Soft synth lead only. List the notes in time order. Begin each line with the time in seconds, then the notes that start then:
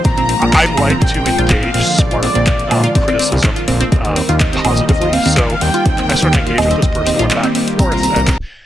0.05 A#5
1.02 G5
1.50 F5
1.98 D5
2.23 D5
2.96 D5
4.41 D#5
4.89 D#5
5.13 F5
5.61 G5
6.34 F5
6.58 D#5
7.79 A#5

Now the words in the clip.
I, I like to engage smart um, criticism um, positively. So I sort of engaged with this person went back and forth. And